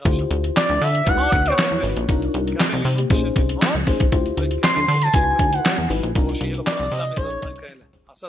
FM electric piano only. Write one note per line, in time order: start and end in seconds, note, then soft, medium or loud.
0.05 0.84 E4 medium
0.05 0.84 F4 medium
0.05 0.84 G4 medium
0.05 0.84 C5 medium
1.06 1.68 D#4 medium
1.06 1.68 E4 medium
1.06 1.69 F#4 medium
1.06 1.69 B4 medium
1.82 2.03 D#4 medium
1.82 2.03 E4 medium
1.82 2.03 F#4 medium
1.82 2.03 B4 medium
2.08 2.59 D4 medium
2.08 2.59 D#4 medium
2.08 2.60 F4 medium
2.08 2.60 A#4 loud
2.73 2.85 G4 medium
2.73 2.84 D#5 medium
2.85 2.98 D#4 medium
2.85 2.98 C5 medium
2.99 3.23 A#3 medium
2.99 3.23 G4 medium
3.10 3.72 C#4 loud
3.10 3.72 D#4 medium
3.10 3.72 G#4 medium
3.10 3.72 C5 loud
3.86 4.06 C#4 medium
3.86 4.07 D#4 medium
3.86 4.07 G#4 medium
3.86 4.07 C5 loud
4.12 4.91 E4 medium
4.12 4.91 F4 medium
4.12 4.91 G4 medium
4.12 4.91 C5 loud
5.13 5.75 D#4 medium
5.13 5.75 E4 medium
5.13 5.75 F#4 medium
5.13 5.76 B4 medium
5.90 6.10 D#4 medium
5.90 6.10 E4 medium
5.90 6.10 F#4 medium
5.90 6.10 B4 medium
6.15 6.94 D4 medium
6.15 6.94 D#4 medium
6.15 6.94 F4 medium
6.15 6.94 A#4 loud
7.17 7.78 C#4 medium
7.17 7.79 D#4 medium
7.17 7.79 G#4 medium
7.17 7.79 C#5 medium
7.93 8.13 C#4 medium
7.93 8.13 D#4 medium
7.93 8.13 G#4 medium
7.93 8.14 C5 loud